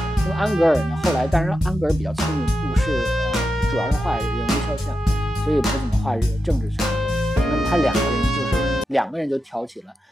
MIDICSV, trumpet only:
0, 0, Header, 1, 2, 480
1, 0, Start_track
1, 0, Tempo, 575816
1, 383, Time_signature, 4, 2, 24, 8
1, 7367, End_track
2, 0, Start_track
2, 0, Title_t, "Trumpet"
2, 0, Program_c, 0, 56
2, 0, Note_on_c, 0, 68, 81
2, 147, Note_on_c, 0, 67, 79
2, 160, Note_off_c, 0, 68, 0
2, 1106, Note_off_c, 0, 67, 0
2, 1850, Note_on_c, 0, 68, 81
2, 2320, Note_on_c, 0, 72, 100
2, 2333, Note_off_c, 0, 68, 0
2, 2803, Note_on_c, 0, 70, 85
2, 2815, Note_off_c, 0, 72, 0
2, 3271, Note_off_c, 0, 70, 0
2, 3276, Note_on_c, 0, 68, 82
2, 3958, Note_off_c, 0, 68, 0
2, 4002, Note_on_c, 0, 68, 74
2, 4920, Note_off_c, 0, 68, 0
2, 5670, Note_on_c, 0, 72, 91
2, 6149, Note_on_c, 0, 75, 98
2, 6162, Note_off_c, 0, 72, 0
2, 6627, Note_on_c, 0, 73, 98
2, 6640, Note_off_c, 0, 75, 0
2, 7107, Note_on_c, 0, 72, 99
2, 7120, Note_off_c, 0, 73, 0
2, 7367, Note_off_c, 0, 72, 0
2, 7367, End_track
0, 0, End_of_file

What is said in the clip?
那么安格尔呢？后来当然安格尔比较聪明，不是呃，主要是画人物肖像，所以不怎么画政治上的东西。那么他两个人就是两个人就挑起了